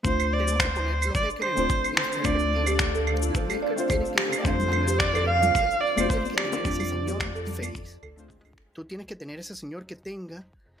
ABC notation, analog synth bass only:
X:1
M:4/4
L:1/16
Q:"Swing 16ths" 1/4=109
K:Dm
V:1 name="Analog synth bass" clef=bass
D,,8 z3 D,,, z4 | D,,8 z4 D,, z3 | F,,8 z3 F,,, z4 | F,,8 F,,2 D,,6 |]